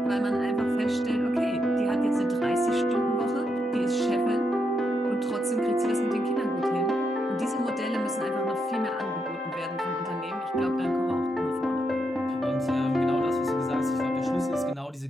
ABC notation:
X:1
M:4/4
L:1/8
Q:1/4=114
K:Ddor
V:1 name="Felt piano"
B, G B, B B, E B, D | B, F B, G B, B B, F | B, G B, B B, F B, G | C G C A C c C G |
C A C c C A C G | C F C A C c C d | C F C A C c C d |]